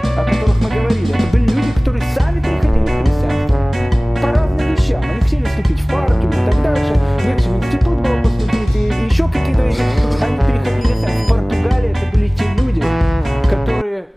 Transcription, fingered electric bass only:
X:1
M:4/4
L:1/8
Q:"Swing" 1/4=139
K:Bm
V:1 name="Fingered electric bass" clef=bass
B,,,2 A,,, B,,, F,,,2 A,,,2 | B,,,2 D,,2 C,, B,,, F,,,2 | F,,,2 ^A,,,2 C,,2 B,,,2 | C,,2 D,,2 E,, F,, z2 |
F,,,2 ^A,,,2 B,,, C,, A,,,2 | B,,,2 E,, D,, C,, A,,, z2 | G,,,2 A,,,2 G,,, E,,, E,,,2 | F,,,2 ^A,,,2 C,, B,,, A,,,2 |]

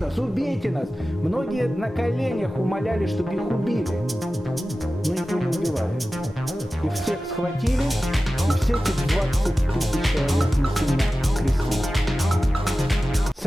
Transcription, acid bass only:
X:1
M:4/4
L:1/16
Q:1/4=126
K:Fm
V:1 name="Acid bass" clef=bass
F,, C, A,, F, F,, C, A, F,, E,, A,, F,, F, A, C, A, F,, | F,, C, A,, F, F,, C, A, F,, E,, A,, F,, F, A, C, A, F,, | F,, C, A,, F, F,, C, A, F,, E,, A,, F,, F, A, C, A, F,, | F,, C, A,, F, F,, C, A, F,, E,, A,, F,, F, z4 |
F,, C, A,, F, F,, C, A, F,, E,, A,, F,, F, A, C, A, F,, | F,, C, A,, F, F,, C, A, F,, E,, A,, F,, F, A, C, A, F,, | F,, C, A,, F, F,, C, A, F,, E,, A,, F,, F, A, C, A, F,, |]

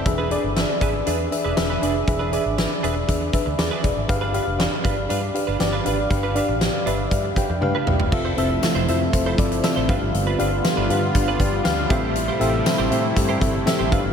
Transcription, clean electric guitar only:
X:1
M:4/4
L:1/16
Q:1/4=119
K:Gmix
V:1 name="Clean electric guitar"
z [D^GB] [DGB] z3 [DGB]2 [DGB]2 z [DGB] z [DGB] [DGB] z | z [D^GB] [DGB] z3 [DGB]2 z4 z [DGB]2 z | z [DFB] [DFB] z3 [DFB]2 [DFB]2 z [DFB] z [DFB] [DFB] z | z [DFB] [DFB] z3 [DFB]2 z4 z [DFB]2 z |
z [EAc] [EAc] z2 [EAc] [EAc] z2 [EAc]2 z2 [EAc] [DFB]2 | z [DFB] [DFB] z2 [DFB] [DFB] z2 [DFB]2 z3 [EGc] [EGc] | z [EGc] [EGc] z2 [EGc] [EGc] z2 [EGc]2 z2 [EGc] [DFB]2 |]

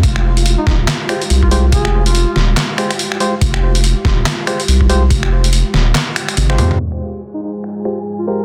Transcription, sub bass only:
X:1
M:4/4
L:1/8
Q:"Swing 16ths" 1/4=142
K:Fm
V:1 name="Sub bass" clef=bass
F,,,2 z E,,, z2 C,,2 | F,,,2 z E,,, z4 | F,,,2 z E,,, z2 C,,2 | F,,,2 z E,,, z2 A,,, F,, |
z8 |]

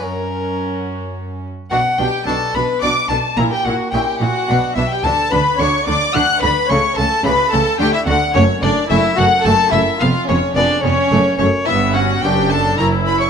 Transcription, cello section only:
X:1
M:3/4
L:1/8
Q:1/4=108
K:Bm
V:1 name="Cello section" clef=bass
F,,4- F,, z | B,, B,, B,, B,, B,, B,, | ^A,, A,, A,, A,, B,, B,, | D, D, D, D, D, D, |
C, C, C, C, D, D, | F,, F,, F,, F,, F,, F,, | ^E,, E,, E,, E,, F,, F,, | G,,2 F,,2 F,,2 |]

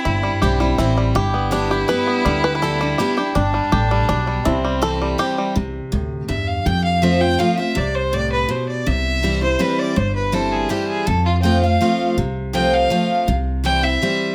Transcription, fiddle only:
X:1
M:3/4
L:1/8
Q:1/4=163
K:C
V:1 name="Fiddle"
E4- E z | E6- | E6 | D6 |
C4- C z | z4 e f | g f e g f e | d c d B c d |
e3 c B d | c B A _A G A | A F g f3 | z2 g f3 |
z2 g e3 |]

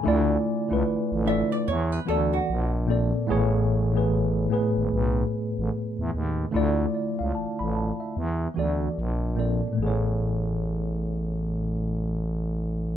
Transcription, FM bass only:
X:1
M:4/4
L:1/16
Q:"Swing 16ths" 1/4=74
K:A
V:1 name="FM bass" clef=bass
D,,2 z C,, A,,, A,,,2 z E,,2 D,,2 _B,,,4 | A,,,6 G,,, G,,, B,,,2 z A,,, z E,, ^D,,2 | D,,2 z C,, A,,, A,,,2 z E,,2 D,,2 _B,,,4 | A,,,16 |]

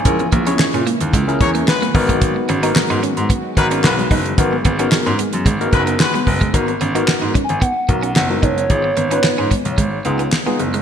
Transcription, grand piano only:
X:1
M:4/4
L:1/16
Q:1/4=111
K:G#m
V:1 name="Grand piano" clef=bass
A,,,2 A,,,2 A,, A,, z D,, C,,2 E,,2 z2 G,,,2- | G,,,2 G,,,2 G,, G,, z G,, z2 G,,,2 B,,,2 F,,,2 | G,,,2 G,,,2 z G,, z F,, G,,,2 F,,,2 z2 F,,,2 | G,,,2 G,,,2 G,, G,, z G,,, z2 B,,,2 F,,,2 F,,,2 |
G,,,2 G,,,2 G,, G,, z B,,, G,,,2 C,,2 z2 F,,,2 |]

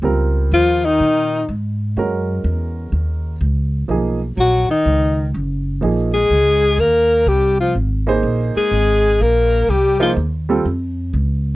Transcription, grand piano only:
X:1
M:4/4
L:1/8
Q:"Swing" 1/4=124
K:Ab
V:1 name="Grand piano"
[G,CFB]4- [G,CFB] z3 | [A,D_GB]4- [A,DGB] z3 | [F,^A,^D_A] z6 z | [F,B,EA] z6 z |
z [B,EAc]3 z4 | z [B,EAc] z [G,CF=A] z4 |]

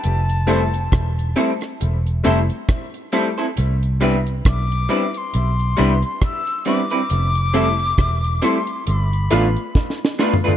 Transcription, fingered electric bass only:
X:1
M:4/4
L:1/16
Q:"Swing 16ths" 1/4=68
K:C
V:1 name="Fingered electric bass" clef=bass
F,,,4 E,,,2 z2 E,,,2 F,,, z4 z | C,,4 B,,,2 z2 B,,,2 C,, z4 z | F,,,4 E,,,2 z2 G,,,2 A,,, z4 z |]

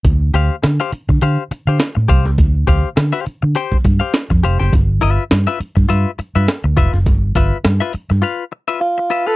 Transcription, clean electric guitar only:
X:1
M:4/4
L:1/16
Q:"Swing 16ths" 1/4=103
K:Ddor
V:1 name="Clean electric guitar"
z2 [Gcf] z2 [Gcf] z2 [Gcf] z2 [Gcf] z2 [Gcf] z | z2 [Gcf] z2 [Gcf] z2 [Gcg] z2 [Gcf] z2 [Gcf] [Gcg] | z2 [FBe] z2 [FBe] z2 [FBe] z2 [FBe] z2 [FBe] z | z2 [FBe] z2 [FBe] z2 [FBf] z2 [FBe] z2 [FBe] [FBf] |]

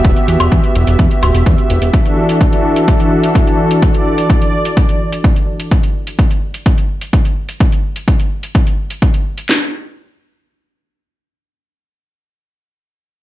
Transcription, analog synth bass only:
X:1
M:4/4
L:1/16
Q:1/4=127
K:Dmix
V:1 name="Analog synth bass" clef=bass
E,,, z E,, E,,, E,, z E,,, E,,, E,, z D,,, E,,, E,, z E,,, E,,, | z16 | z16 | z16 |
z16 | z16 | z16 |]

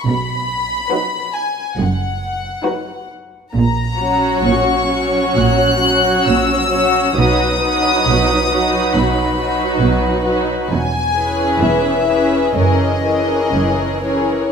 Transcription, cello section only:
X:1
M:4/4
L:1/8
Q:1/4=67
K:B
V:1 name="Cello section" clef=bass
B,,2 z2 F,,2 z2 | A,,2 A,,2 A,,2 A,,2 | B,,2 B,,2 B,,2 B,,2 | E,,2 E,,2 F,,2 F,,2 |]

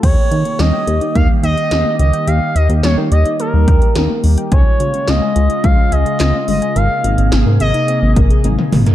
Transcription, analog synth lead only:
X:1
M:4/4
L:1/8
Q:1/4=107
K:Ebmix
V:1 name="Analog synth lead"
d2 e2 f e2 e | f e d e B3 z | d2 e2 f e2 e | f2 z e2 z3 |]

